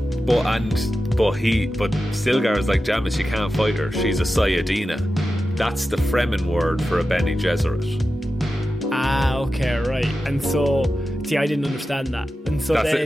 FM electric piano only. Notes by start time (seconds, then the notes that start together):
Already playing: G#3 C#4 D#4 F4 B4
0.70 G#3 B3 D#4 F#4 B4
2.31 G#3 C#4 D#4 F#4 B4
3.94 G#3 C#4 F4 F#4 A#4
5.96 G#3 C#4 D#4 F4 B4
7.18 G#3 B3 D#4 F#4 B4
8.80 G#3 C#4 D#4 F#4 B4
10.43 G#3 C#4 F4 F#4 A#4
12.45 G#3 C#4 D#4 F4 B4